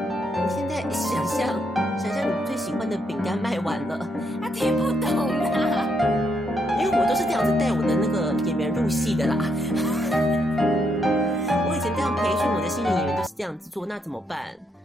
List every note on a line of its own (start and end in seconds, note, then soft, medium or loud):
0.00 0.38 G2 medium
0.00 0.37 G3 medium
0.00 0.38 A#3 medium
0.00 0.38 D4 medium
0.00 0.38 G4 medium
0.00 0.38 A#4 medium
0.00 0.38 D5 loud
0.00 0.38 D#5 medium
0.00 0.38 F5 loud
0.00 0.10 G5 medium
0.10 0.23 A5 medium
0.22 0.35 A#5 medium
0.34 0.82 F#2 medium
0.34 0.90 C5 medium
0.34 0.94 A5 loud
0.84 1.27 A3 medium
0.84 1.27 C4 medium
0.84 1.27 D4 medium
0.93 1.06 A#5 medium
1.05 1.17 C6 loud
1.17 1.29 A#5 medium
1.30 1.73 A3 medium
1.30 1.74 C4 medium
1.30 1.74 D4 medium
1.30 1.74 C5 medium
1.30 1.77 A5 medium
1.76 2.22 G2 medium
1.76 2.09 A#4 medium
1.76 2.11 G5 loud
2.10 2.22 D#5 medium
2.22 2.67 G3 soft
2.22 2.67 A#3 soft
2.22 2.68 D4 medium
2.22 4.34 G4 medium
2.22 4.37 D5 medium
2.72 3.15 G3 medium
2.72 3.15 A#3 medium
2.72 3.15 D4 medium
3.19 3.64 G2 medium
3.66 4.10 G3 medium
3.66 4.10 A#3 medium
3.66 4.10 D4 medium
4.15 4.58 G3 soft
4.15 4.58 A#3 medium
4.15 4.58 D4 medium
4.60 5.07 D#2 medium
4.60 5.05 D#4 medium
4.60 5.07 C5 loud
5.06 5.52 G3 medium
5.06 5.52 A#3 medium
5.06 5.52 D#4 medium
5.06 5.30 F4 medium
5.06 5.31 D5 medium
5.29 5.43 D#5 medium
5.40 5.54 F5 medium
5.52 5.97 G3 medium
5.52 5.97 A#3 medium
5.52 5.97 D#4 medium
5.52 5.66 D#5 loud
5.64 5.78 F5 medium
5.77 5.89 G5 medium
5.89 6.01 D#5 medium
5.99 6.46 D2 medium
5.99 6.55 G#4 medium
5.99 6.58 F5 loud
6.47 6.90 G#3 medium
6.47 6.91 A#3 medium
6.47 6.91 F4 medium
6.57 6.70 G5 medium
6.69 6.82 G#5 loud
6.80 6.93 G5 medium
6.93 7.36 G#3 medium
6.93 7.36 A#3 soft
6.93 7.36 F4 medium
6.93 7.05 F5 loud
7.05 7.17 G#5 medium
7.15 7.28 G5 medium
7.28 7.39 F5 medium
7.39 7.83 D#2 medium
7.39 7.81 G4 medium
7.39 7.83 D#5 loud
7.83 8.27 G3 medium
7.83 8.27 A#3 medium
7.83 8.30 D#4 medium
7.83 9.90 C5 loud
8.30 8.72 G3 medium
8.30 8.72 A#3 medium
8.30 8.73 D#4 medium
8.76 9.20 D#2 medium
9.22 9.64 G3 medium
9.22 9.65 A#3 medium
9.22 9.65 D#4 medium
9.69 10.10 G3 medium
9.69 10.10 A#3 medium
9.69 10.11 D#4 medium
10.12 10.57 D#2 medium
10.12 10.55 G4 medium
10.12 10.57 D#5 loud
10.58 11.01 G3 medium
10.58 11.02 C4 medium
10.58 11.01 D#4 medium
10.58 11.02 G#4 medium
10.58 11.04 F5 loud
11.03 11.47 G3 medium
11.03 11.47 C4 medium
11.03 11.47 D#4 medium
11.03 11.47 C5 medium
11.03 11.50 G5 loud
11.48 11.95 F2 medium
11.48 11.82 D5 medium
11.48 11.83 G#5 loud
11.82 11.95 A#5 loud
11.94 12.38 G#3 medium
11.94 12.39 D4 medium
11.94 12.07 C6 medium
12.05 12.18 D6 medium
12.17 12.40 D#5 medium
12.17 12.41 C6 loud
12.40 12.83 G#3 medium
12.40 12.84 D4 medium
12.40 12.84 D5 medium
12.40 12.87 G#5 loud
12.85 13.27 F#2 medium
12.85 12.97 F#5 loud
12.96 13.09 G5 medium
13.08 13.20 A5 medium
13.18 13.27 B5 medium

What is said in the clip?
你现在想象，想象你最喜欢的饼干卖完了，他听不懂呐。因为我都是这样子带我的那个演员入戏的啦。我以前这样培训我的新人演员都是这样子做，那怎么办？